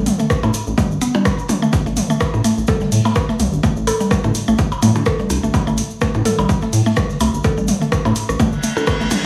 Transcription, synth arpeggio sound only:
0, 0, Header, 1, 2, 480
1, 0, Start_track
1, 0, Key_signature, 0, "minor"
1, 0, Tempo, 476190
1, 1744, Time_signature, 4, 2, 24, 8
1, 9327, End_track
2, 0, Start_track
2, 0, Title_t, "Synth arpeggio sound"
2, 0, Program_c, 0, 84
2, 197, Note_on_c, 0, 57, 78
2, 226, Note_off_c, 0, 57, 0
2, 437, Note_on_c, 0, 57, 105
2, 466, Note_off_c, 0, 57, 0
2, 783, Note_on_c, 0, 55, 83
2, 874, Note_off_c, 0, 55, 0
2, 1023, Note_on_c, 0, 59, 108
2, 1113, Note_off_c, 0, 59, 0
2, 1156, Note_on_c, 0, 55, 106
2, 1205, Note_off_c, 0, 55, 0
2, 1637, Note_on_c, 0, 57, 100
2, 1685, Note_off_c, 0, 57, 0
2, 1877, Note_on_c, 0, 57, 78
2, 1906, Note_off_c, 0, 57, 0
2, 2116, Note_on_c, 0, 57, 105
2, 2145, Note_off_c, 0, 57, 0
2, 2463, Note_on_c, 0, 57, 106
2, 2523, Note_off_c, 0, 57, 0
2, 2703, Note_on_c, 0, 69, 108
2, 2793, Note_off_c, 0, 69, 0
2, 2836, Note_on_c, 0, 55, 78
2, 2885, Note_off_c, 0, 55, 0
2, 3076, Note_on_c, 0, 57, 84
2, 3105, Note_off_c, 0, 57, 0
2, 3317, Note_on_c, 0, 57, 101
2, 3346, Note_off_c, 0, 57, 0
2, 3663, Note_on_c, 0, 57, 105
2, 3723, Note_off_c, 0, 57, 0
2, 3903, Note_on_c, 0, 69, 106
2, 3994, Note_off_c, 0, 69, 0
2, 4036, Note_on_c, 0, 55, 81
2, 4085, Note_off_c, 0, 55, 0
2, 4276, Note_on_c, 0, 57, 84
2, 4305, Note_off_c, 0, 57, 0
2, 4516, Note_on_c, 0, 57, 105
2, 4545, Note_off_c, 0, 57, 0
2, 4863, Note_on_c, 0, 57, 106
2, 4923, Note_off_c, 0, 57, 0
2, 5103, Note_on_c, 0, 69, 100
2, 5194, Note_off_c, 0, 69, 0
2, 5237, Note_on_c, 0, 55, 76
2, 5285, Note_off_c, 0, 55, 0
2, 5476, Note_on_c, 0, 57, 79
2, 5505, Note_off_c, 0, 57, 0
2, 5717, Note_on_c, 0, 57, 104
2, 5746, Note_off_c, 0, 57, 0
2, 6064, Note_on_c, 0, 57, 96
2, 6124, Note_off_c, 0, 57, 0
2, 6303, Note_on_c, 0, 69, 102
2, 6394, Note_off_c, 0, 69, 0
2, 6437, Note_on_c, 0, 55, 78
2, 6485, Note_off_c, 0, 55, 0
2, 6677, Note_on_c, 0, 57, 81
2, 6706, Note_off_c, 0, 57, 0
2, 6917, Note_on_c, 0, 57, 104
2, 6946, Note_off_c, 0, 57, 0
2, 7264, Note_on_c, 0, 57, 101
2, 7324, Note_off_c, 0, 57, 0
2, 7504, Note_on_c, 0, 69, 103
2, 7594, Note_off_c, 0, 69, 0
2, 7637, Note_on_c, 0, 55, 78
2, 7685, Note_off_c, 0, 55, 0
2, 7877, Note_on_c, 0, 57, 79
2, 7906, Note_off_c, 0, 57, 0
2, 8117, Note_on_c, 0, 57, 107
2, 8146, Note_off_c, 0, 57, 0
2, 8463, Note_on_c, 0, 57, 103
2, 8524, Note_off_c, 0, 57, 0
2, 8703, Note_on_c, 0, 57, 79
2, 8764, Note_off_c, 0, 57, 0
2, 8837, Note_on_c, 0, 69, 80
2, 8865, Note_off_c, 0, 69, 0
2, 8943, Note_on_c, 0, 59, 78
2, 9003, Note_off_c, 0, 59, 0
2, 9077, Note_on_c, 0, 57, 73
2, 9106, Note_off_c, 0, 57, 0
2, 9327, End_track
0, 0, End_of_file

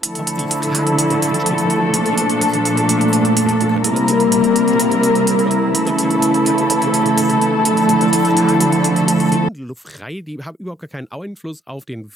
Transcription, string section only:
0, 0, Header, 1, 2, 480
1, 0, Start_track
1, 0, Key_signature, -1, "minor"
1, 0, Tempo, 476190
1, 33, Time_signature, 4, 2, 24, 8
1, 9564, End_track
2, 0, Start_track
2, 0, Title_t, "String section"
2, 0, Program_c, 0, 48
2, 34, Note_on_c, 0, 50, 75
2, 34, Note_on_c, 0, 53, 69
2, 34, Note_on_c, 0, 57, 68
2, 34, Note_on_c, 0, 69, 82
2, 35, Note_on_c, 0, 64, 69
2, 1934, Note_off_c, 0, 50, 0
2, 1935, Note_off_c, 0, 64, 0
2, 1954, Note_on_c, 0, 46, 73
2, 1954, Note_on_c, 0, 62, 68
2, 3835, Note_off_c, 0, 53, 0
2, 3835, Note_off_c, 0, 57, 0
2, 3835, Note_off_c, 0, 69, 0
2, 3855, Note_off_c, 0, 46, 0
2, 3855, Note_off_c, 0, 62, 0
2, 3874, Note_on_c, 0, 48, 70
2, 3874, Note_on_c, 0, 55, 71
2, 3874, Note_on_c, 0, 58, 69
2, 3874, Note_on_c, 0, 64, 70
2, 3874, Note_on_c, 0, 70, 86
2, 5774, Note_off_c, 0, 70, 0
2, 5775, Note_off_c, 0, 48, 0
2, 5775, Note_off_c, 0, 55, 0
2, 5775, Note_off_c, 0, 58, 0
2, 5794, Note_on_c, 0, 49, 75
2, 5794, Note_on_c, 0, 52, 69
2, 5794, Note_on_c, 0, 57, 66
2, 5795, Note_on_c, 0, 69, 83
2, 7695, Note_off_c, 0, 49, 0
2, 7695, Note_off_c, 0, 52, 0
2, 7715, Note_on_c, 0, 50, 77
2, 7716, Note_on_c, 0, 53, 67
2, 9564, Note_off_c, 0, 50, 0
2, 9564, Note_off_c, 0, 53, 0
2, 9564, Note_off_c, 0, 57, 0
2, 9564, Note_off_c, 0, 64, 0
2, 9564, Note_off_c, 0, 69, 0
2, 9564, End_track
0, 0, End_of_file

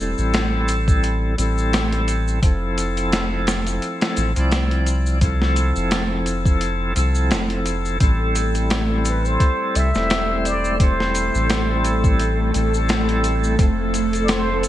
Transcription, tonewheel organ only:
0, 0, Header, 1, 2, 480
1, 0, Start_track
1, 0, Key_signature, 0, "minor"
1, 0, Tempo, 697674
1, 1671, Time_signature, 4, 2, 24, 8
1, 10101, End_track
2, 0, Start_track
2, 0, Title_t, "Tonewheel organ"
2, 0, Program_c, 0, 16
2, 0, Note_on_c, 0, 55, 88
2, 0, Note_on_c, 0, 60, 77
2, 0, Note_on_c, 0, 64, 72
2, 0, Note_on_c, 0, 69, 93
2, 922, Note_off_c, 0, 55, 0
2, 927, Note_off_c, 0, 60, 0
2, 931, Note_off_c, 0, 64, 0
2, 936, Note_off_c, 0, 69, 0
2, 947, Note_on_c, 0, 55, 79
2, 956, Note_on_c, 0, 60, 66
2, 966, Note_on_c, 0, 64, 72
2, 974, Note_on_c, 0, 69, 88
2, 1643, Note_off_c, 0, 55, 0
2, 1648, Note_off_c, 0, 60, 0
2, 1653, Note_off_c, 0, 64, 0
2, 1657, Note_off_c, 0, 69, 0
2, 1665, Note_on_c, 0, 53, 73
2, 1673, Note_on_c, 0, 60, 68
2, 1681, Note_on_c, 0, 64, 71
2, 1692, Note_on_c, 0, 69, 83
2, 2969, Note_off_c, 0, 53, 0
2, 2973, Note_off_c, 0, 60, 0
2, 2978, Note_off_c, 0, 64, 0
2, 2983, Note_off_c, 0, 69, 0
2, 2999, Note_on_c, 0, 53, 77
2, 3008, Note_on_c, 0, 60, 67
2, 3016, Note_on_c, 0, 64, 69
2, 3027, Note_on_c, 0, 74, 85
2, 3562, Note_off_c, 0, 53, 0
2, 3567, Note_off_c, 0, 60, 0
2, 3571, Note_off_c, 0, 64, 0
2, 3576, Note_off_c, 0, 74, 0
2, 3584, Note_on_c, 0, 53, 84
2, 3592, Note_on_c, 0, 60, 76
2, 3603, Note_on_c, 0, 64, 74
2, 3612, Note_on_c, 0, 69, 90
2, 4762, Note_off_c, 0, 53, 0
2, 4766, Note_off_c, 0, 60, 0
2, 4771, Note_off_c, 0, 64, 0
2, 4776, Note_off_c, 0, 69, 0
2, 4783, Note_on_c, 0, 53, 80
2, 4792, Note_on_c, 0, 60, 73
2, 4800, Note_on_c, 0, 64, 75
2, 4809, Note_on_c, 0, 69, 84
2, 5481, Note_off_c, 0, 53, 0
2, 5486, Note_off_c, 0, 60, 0
2, 5490, Note_off_c, 0, 64, 0
2, 5495, Note_off_c, 0, 69, 0
2, 5504, Note_on_c, 0, 55, 72
2, 5512, Note_on_c, 0, 60, 69
2, 5522, Note_on_c, 0, 64, 68
2, 5530, Note_on_c, 0, 69, 87
2, 6809, Note_off_c, 0, 55, 0
2, 6813, Note_off_c, 0, 60, 0
2, 6818, Note_off_c, 0, 64, 0
2, 6822, Note_off_c, 0, 69, 0
2, 6839, Note_on_c, 0, 55, 74
2, 6848, Note_on_c, 0, 60, 67
2, 6858, Note_on_c, 0, 64, 66
2, 6866, Note_on_c, 0, 72, 80
2, 7403, Note_off_c, 0, 55, 0
2, 7407, Note_off_c, 0, 60, 0
2, 7412, Note_off_c, 0, 64, 0
2, 7416, Note_off_c, 0, 72, 0
2, 7424, Note_on_c, 0, 55, 84
2, 7434, Note_on_c, 0, 60, 80
2, 7444, Note_on_c, 0, 64, 76
2, 7453, Note_on_c, 0, 69, 96
2, 8602, Note_off_c, 0, 55, 0
2, 8607, Note_off_c, 0, 60, 0
2, 8612, Note_off_c, 0, 64, 0
2, 8616, Note_off_c, 0, 69, 0
2, 8622, Note_on_c, 0, 55, 81
2, 8632, Note_on_c, 0, 60, 78
2, 8641, Note_on_c, 0, 64, 73
2, 8651, Note_on_c, 0, 69, 92
2, 9321, Note_off_c, 0, 55, 0
2, 9326, Note_off_c, 0, 60, 0
2, 9330, Note_off_c, 0, 64, 0
2, 9336, Note_off_c, 0, 69, 0
2, 9344, Note_on_c, 0, 53, 80
2, 9354, Note_on_c, 0, 60, 71
2, 9363, Note_on_c, 0, 64, 72
2, 9372, Note_on_c, 0, 69, 84
2, 10101, Note_off_c, 0, 53, 0
2, 10101, Note_off_c, 0, 60, 0
2, 10101, Note_off_c, 0, 64, 0
2, 10101, Note_off_c, 0, 69, 0
2, 10101, End_track
0, 0, End_of_file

